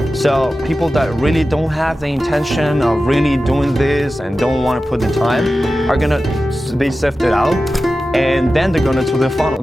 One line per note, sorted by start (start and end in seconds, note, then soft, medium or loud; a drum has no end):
0.00 0.90 D2 medium
0.00 1.56 G4 medium
0.00 0.54 A4 medium
0.00 darbuka dum medium
0.00 frame drum medium
0.06 0.13 G4 soft
0.13 0.20 G4 medium
0.20 0.28 G4 medium
0.28 0.35 G4 soft
0.35 0.43 G4 soft
0.44 0.51 G4 soft
0.51 0.59 G4 soft
0.59 0.65 G4 medium
0.59 darbuka tek medium
0.59 frame drum medium
0.65 0.72 G4 soft
0.73 0.80 G4 medium
0.80 0.87 G4 soft
0.88 0.95 G4 medium
0.93 1.23 D2 medium
0.93 1.04 G4 medium
0.93 darbuka dum medium
0.93 frame drum medium
1.04 1.12 G4 medium
1.09 1.18 G4 soft
1.09 darbuka ka soft
1.18 1.27 G4 medium
1.24 2.46 D2 medium
1.24 1.34 G4 soft
1.24 darbuka dum medium
1.24 frame drum medium
1.35 2.50 G4 medium
1.40 darbuka ka soft
1.56 darbuka ka soft
1.88 darbuka tek medium
1.88 frame drum medium
1.95 darbuka ka medium
2.03 darbuka tek medium
2.11 darbuka ka medium
2.19 2.51 F4 medium
2.19 2.82 F4 medium
2.19 darbuka tek medium
2.26 darbuka ka medium
2.34 darbuka tek medium
2.42 darbuka ka medium
2.49 3.41 D2 medium
2.49 2.83 G4 medium
2.49 3.75 G4 medium
2.49 darbuka dum medium
2.49 frame drum medium
2.82 3.06 F4 medium
2.82 3.13 F4 medium
3.07 3.15 G4 soft
3.13 4.48 F4 medium
3.13 3.78 F4 medium
3.13 darbuka tek medium
3.13 frame drum medium
3.43 3.74 D2 medium
3.43 darbuka dum loud
3.43 frame drum medium
3.74 4.97 D2 medium
3.74 5.01 G4 medium
3.74 4.04 G4 medium
3.74 darbuka dum loud
3.74 frame drum medium
3.90 darbuka ka soft
4.03 4.13 A4 medium
4.07 darbuka ka soft
4.11 4.21 G4 medium
4.20 4.30 F4 medium
4.29 4.33 G4 medium
4.29 4.40 A#4 medium
4.38 4.49 G#4 medium
4.38 5.56 A4 medium
4.38 darbuka tek medium
4.38 frame drum medium
4.49 5.02 A4 medium
4.69 darbuka ka soft
5.00 5.91 D2 medium
5.00 5.64 G4 medium
5.00 5.08 G4 medium
5.00 darbuka dum loud
5.00 frame drum medium
5.09 5.16 G4 medium
5.16 5.24 G4 medium
5.25 5.30 G4 medium
5.30 5.38 G4 medium
5.39 5.45 G4 medium
5.46 6.24 G4 medium
5.63 6.26 A4 medium
5.63 6.18 A4 medium
5.63 darbuka tek medium
5.63 frame drum medium
5.95 6.24 D2 medium
5.95 frame drum medium
6.18 7.35 A4 medium
6.24 7.48 D2 medium
6.24 7.50 G4 medium
6.24 6.53 G4 medium
6.24 darbuka dum loud
6.24 frame drum medium
6.41 darbuka ka soft
6.52 6.63 A4 medium
6.56 darbuka ka soft
6.61 6.73 G4 soft
6.71 6.81 F4 medium
6.80 6.89 G4 medium
6.88 darbuka tek medium
6.88 frame drum medium
7.19 7.83 F4 medium
7.19 7.53 F4 medium
7.19 darbuka ka soft
7.45 8.62 A4 medium
7.51 8.42 D2 medium
7.51 8.77 G4 medium
7.51 7.85 G4 medium
7.51 darbuka dum medium
7.51 frame drum medium
7.83 8.14 F4 medium
7.83 7.88 F#4 medium
8.14 9.49 F4 medium
8.14 8.79 F4 medium
8.14 darbuka tek medium
8.14 frame drum medium
8.46 8.75 D2 medium
8.46 darbuka dum medium
8.46 frame drum medium
8.77 9.56 D2 medium
8.77 8.85 G4 medium
8.77 9.39 G4 loud
8.77 frame drum medium
8.77 darbuka dum medium
8.85 8.92 G4 medium
8.93 9.01 G4 medium
8.93 darbuka ka soft
9.01 9.07 G4 medium
9.08 9.14 G4 medium
9.08 darbuka ka soft
9.15 9.21 G4 medium
9.21 9.56 G4 medium
9.38 9.56 A4 loud
9.38 9.49 A4 medium
9.38 darbuka tek medium
9.38 frame drum medium
9.47 9.54 G4 medium
9.53 9.56 A4 medium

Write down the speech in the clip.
So people that really don't have the intention of really doing this and don't want to put the time are gonna be sifted out, and then they're gonna to the funnel,